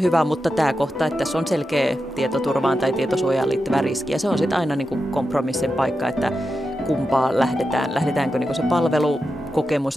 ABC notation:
X:1
M:2/4
L:1/16
Q:1/4=98
K:G
V:1 name="Upright piano"
[B,Bb]3 [A,Aa]3 [B,Bb] [Eee'] | [Ddd']3 [B,Bb]3 [A,Aa] [B,Bb] | [A,Aa] [F,Ff] [G,Gg] [A,Aa] [F,Ff]2 [G,Gg]2 | [G,,CDF]2 z2 [G,,CDF]2 z2 |
z4 B c d e | d e2 f e d e2 | f g a2 f3 e | f6 z2 |]
V:2 name="Upright piano"
z8 | z8 | z8 | z8 |
[G,,,G,,]2 [B,DG]2 [D,,,D,,]2 [B,DG]2 | [G,,,G,,]2 [B,DG]2 [D,,,D,,]2 [B,DG]2 | [B,,,B,,]2 [B,^DA]2 [F,,,F,,]2 [B,DA]2 | [B,,,B,,]2 [B,^DA]2 [F,,,F,,]2 [B,DA]2 |]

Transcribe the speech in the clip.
hyvä, mutta tämä kohta, että tässä on selkeä tietoturvaan tai tietosuojaan liittyvä riski, ja se on sitten aina niin kompromissin paikka, että kumpaa lähdetään, lähdetäänkö niin se palvelu kokemus